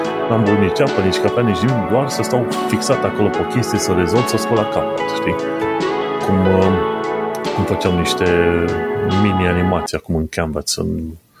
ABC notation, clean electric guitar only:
X:1
M:4/4
L:1/16
Q:1/4=73
K:A
V:1 name="Clean electric guitar"
[A,F]2 A,2 D2 F2 D2 A,2 F2 A,2 | [E,G]2 A,2 C2 G2 C2 A,2 F G A,2 | [A,F]2 A,2 D2 F2 B,2 B,2 G2 B,2 |]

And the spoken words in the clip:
n-am băut nici apă, nici cafea, nici nimic, doar să stau fixat acolo pe o chestie, să rezolv, să o scot la capăt, știi? Cum, uh, cum făceam niște mini-animații acum în Canvas, în